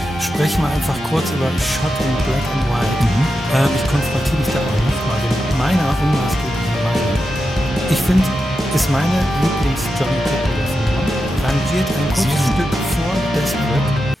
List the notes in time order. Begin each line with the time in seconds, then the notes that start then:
Already playing: F2 F3 C4 F4 G5
0.34 G2 G3 D4 G4, snare, open hi-hat
0.55 D#2 D#3 A#3 D#4, kick
0.67 snare
0.75 F2 F3 C4 F4, kick, open hi-hat
0.96 A#2 A#3 F4 A#4
1.16 F2 F3 C4 F4, snare, open hi-hat
1.58 C2 C3 G3 C4 C5 D#5, kick, crash
1.70 snare
1.79 crash
1.99 G#1, snare, crash
2.19 G1 G2 D3 G3 B4, kick, crash
2.25 F5
2.40 G1 D5, crash
2.46 G5
2.62 D5, kick, snare, crash
2.67 G5
2.81 G1 G2 D3 G3, snare, crash
3.03 A#1 A#2 F3 A#3 A#4 F5, kick, crash
3.23 A#1 A#4 F5, crash
3.35 snare
3.44 A#1 A#4, crash
3.49 D5
3.65 E1 A#2 F3 A#3, snare, crash
3.85 F1 F2 C3 F3 G#4, kick, crash
3.90 C5
4.06 F1, crash
4.26 C2, kick, crash
4.46 F1 F2 C3 F3, snare, crash
4.68 F1, crash
4.79 kick
4.88 C2 C3 G3 C4 C5 D#5, kick, crash
5.01 snare
5.10 crash
5.30 C2, snare, crash
5.50 G1 G2 D3 G3 B4, kick, crash
5.55 F5
5.72 G1 D5 G5, crash
5.92 D5 G5, kick, crash
6.12 G1 G2 D3 G3, snare, crash
6.32 A#1 A#2 F3 A#3 F5, kick, crash
6.36 A#4
6.53 A#1 A#4 F5, crash
6.64 snare
6.74 A#1 A#4 D5, crash
6.95 E1 A#2 F3 A#3, snare, crash
7.15 F1 F2 C3 F3 G#4 C5, kick, crash
7.35 F1, crash
7.56 C2, kick, crash
7.76 F1 F2 C3 F3, snare, crash
7.97 B1, crash
8.08 kick
8.18 C2 C3 G3 C4 C5 D#5, kick, crash
8.39 crash
8.58 C2, snare, crash
8.80 G1 G2 D3 G3 B4 F5, kick, crash
8.99 G1 D5 G5, crash
9.20 D5 G5, kick, snare, crash
9.42 G1 G2 D3 G3, snare, crash
9.62 A#1 A#2 F3 A#4, kick, crash
9.66 A#3 F5
9.82 A#1 A#4 F5, crash
10.04 A#1 A#4 D5, crash
10.25 A#1 A#2 F3 A#3, snare, crash
10.44 F1 F2 C3 F3 G#4 C5, kick, crash
10.66 F1, crash
10.87 C2, kick, crash
11.06 F1 F2 C3 F3, snare, crash
11.28 F1, crash
11.38 kick
11.47 C2 C3 G3 C4 C5 D#5, kick, crash
11.69 crash
11.89 F#1, snare, crash
12.10 G1 G2 D3 G3 B4 F5, kick, crash
12.31 G1 D5 G5, crash
12.51 kick, snare, crash
12.72 A1 G2 D3 G3 A#4 F5, snare, crash
12.92 A#1 A#2 F3 A#3, kick, crash
13.13 A#1 A#4 D5, snare
13.34 A#1, snare
13.45 snare
13.54 D2 A#2 F3 A#3 A#4 F5, high tom
13.75 C2 C3 G3 C4 C5 D#5, high tom
13.85 mid tom
13.96 C2 G4 C5, mid tom